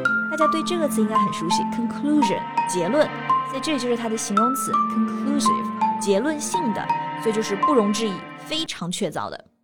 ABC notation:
X:1
M:6/8
L:1/8
Q:3/8=55
K:F
V:1 name="Celesta"
f' d'2 c' a2 | b b2 c'2 z | e' d'2 c' a2 | b b2 c'2 z |]
V:2 name="String section" clef=bass
[F,,C,A,]6 | [D,B,C]6 | [B,,G,A,]6 | [D,E,C]6 |]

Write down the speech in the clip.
大家对这个词应该很熟悉，conclusion 结论，所以这里就是它的形容词 conclusive。结论性的，所以就是不容置疑，非常确凿的。